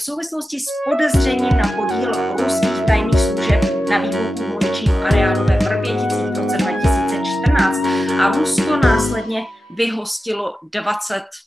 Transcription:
0.66 C#5
0.91 E5
1.13 F#2 F#3 C#4 E4 F#4 A#4 E5 F#5, kick, closed hi-hat
1.39 F#2 F#5, closed hi-hat
1.51 kick
1.64 G#5, snare, closed hi-hat
1.88 F#2 F#5, closed hi-hat
2.13 F#2, closed hi-hat
2.38 F#2 E5, closed hi-hat
2.63 F#2, snare, closed hi-hat
2.88 E2, kick, open hi-hat
3.12 F#2 C#4 F#4 A#4 C#5 E5, kick, closed hi-hat
3.37 F#2, closed hi-hat
3.50 kick
3.62 snare, closed hi-hat
3.87 F#2, closed hi-hat
4.12 F#2, closed hi-hat
4.37 F#2, closed hi-hat
4.61 F#2 C#5, snare, closed hi-hat
4.86 F#2 D#5, kick, open hi-hat
5.10 G#2 G#3 B3 F#4 G#4 B4 D#5, kick, closed hi-hat
5.35 G#2, closed hi-hat
5.48 kick
5.60 snare, closed hi-hat
5.85 G#2 F#5, closed hi-hat
6.10 G#2, closed hi-hat
6.35 G#2, closed hi-hat
6.49 F#5
6.59 G#2 G#5, snare, closed hi-hat
6.83 F#2 F#3 C#4 F#4 A#4 E5, kick, open hi-hat
7.09 A#5, closed hi-hat
7.34 closed hi-hat
7.46 kick
7.59 snare, closed hi-hat
7.83 F#2, closed hi-hat
8.08 F#2, closed hi-hat
8.33 F#2, closed hi-hat
8.58 F#2, snare, closed hi-hat
8.82 G#1 G#2 G#3 B3 D#4 F#4 G#4 B4 D#5 B5, kick, crash

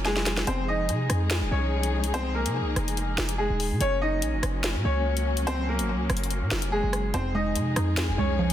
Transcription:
Already playing: F1 F#3 A#3 C#4
0.05 G#3 G#4, snare
0.17 snare
0.26 snare, closed hi-hat
0.37 snare
0.47 F1 F3 G#3 C4 D#4 G#4 C5, closed hi-hat
0.68 D#4 D#5
0.89 C3, closed hi-hat
1.10 F2, cross-stick, closed hi-hat
1.31 snare, closed hi-hat
1.42 D#1
1.51 C2 C#4 C#5
1.83 closed hi-hat
2.04 closed hi-hat
2.14 C4 C5, closed hi-hat
2.34 A#3 A#4
2.46 C3, closed hi-hat
2.61 C2
2.76 F1, cross-stick, closed hi-hat
2.88 closed hi-hat
2.97 closed hi-hat
3.18 F1, snare
3.29 closed hi-hat
3.38 G#3 G#4
3.50 D#1
3.60 open hi-hat
3.71 C3
3.81 F#1 F#3 A#3 C#4 C#5, closed hi-hat
4.02 D#4 D#5
4.22 A#1, closed hi-hat
4.33 F#1
4.43 F#1, cross-stick, closed hi-hat
4.64 snare, closed hi-hat
4.75 A#2
4.85 C#2 C#4 C#5
5.17 closed hi-hat
5.37 closed hi-hat
5.47 C4 C5, closed hi-hat
5.69 A#3 A#4
5.79 G#1, closed hi-hat
5.94 C#2
6.10 F#1, cross-stick, closed hi-hat
6.17 closed hi-hat
6.24 closed hi-hat
6.31 closed hi-hat
6.42 A#2
6.51 F1, snare
6.62 closed hi-hat
6.72 G#3 G#4
6.83 F#1
6.93 cross-stick, closed hi-hat
7.14 F1 F2 F3 G#3 C4 D#4 G#4 C5, closed hi-hat
7.35 G#3 D#4 D#5
7.55 C3, closed hi-hat
7.76 F2 D#4, cross-stick, closed hi-hat
7.97 F2, snare, closed hi-hat
8.08 D#1
8.18 C2 G#3 C#4 C#5
8.39 F3

